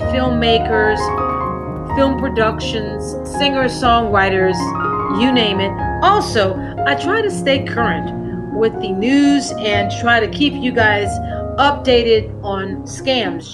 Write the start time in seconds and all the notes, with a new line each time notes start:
0.00 D#2 D#5
0.26 D#3
0.44 F5
0.50 F#3
0.61 F#5
0.72 C4 A#5
0.84 G#5
0.92 A#5
0.99 G#4 C6
1.09 C#6
1.18 C4 D#6
1.29 C#6
1.41 F#3 C6
1.67 D#3
1.90 D#2 A#5
2.13 F#3
2.38 D#3
2.62 C4
2.87 G#4
3.13 C4
3.34 F#3 G#5
3.61 D#3
3.83 C#2 F5
4.10 G#2
4.28 F#5
4.35 F3
4.41 G#5
4.51 A#5
4.59 C#4 C6
4.67 C#6
4.75 D#6
4.80 F6
4.84 G#4 D#6
4.93 C6
5.00 C#6
5.05 C#4 C6
5.14 A#5
5.21 G#5
5.31 F3 F#5
5.54 G#2 A#5
5.79 C#2 G#5
6.06 F3
6.30 G#2
6.55 C#4
6.78 G#4 F5
7.03 C#4
7.28 F3
7.55 G#2
7.77 A#1 G#5
8.04 A#2
8.26 F#3
8.51 C#4
8.74 F#4 F#5
9.01 C#4
9.23 F#3 F5
9.49 A#2 D#5
9.72 G#1 F5
10.01 G#2
10.26 F3
10.52 C#4
10.76 G#1 F#5
11.03 D#2 F5
11.31 G#3 D#5
11.61 C4
11.81 D#5
11.87 C#2 C#5
12.15 G#2
12.45 G#3
12.70 C#4
12.98 F4
13.24 C#4